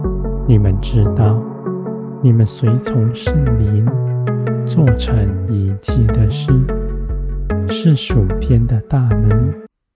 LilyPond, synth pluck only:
\new Staff \with { instrumentName = "Synth pluck" } { \time 4/4 \key fis \minor \tempo 4 = 149 <fis fis'>8 <a a'>2 <gis gis'>8 <a a'>4 | <fis fis'>8 <a a'>2 <gis gis'>8 <a a'>4 | <b b'>8 <a a'>2 <gis gis'>8 <a a'>4 | <b b'>8 <a a'>2 <gis gis'>8 <a a'>4 |
<fis fis'>8 <a a'>2 <gis gis'>8 <a a'>4 | <fis fis'>8 <a a'>2 <gis gis'>8 <a a'>4 | }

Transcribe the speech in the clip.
你们知道，你们随从圣灵做成一切的事，是属天的大能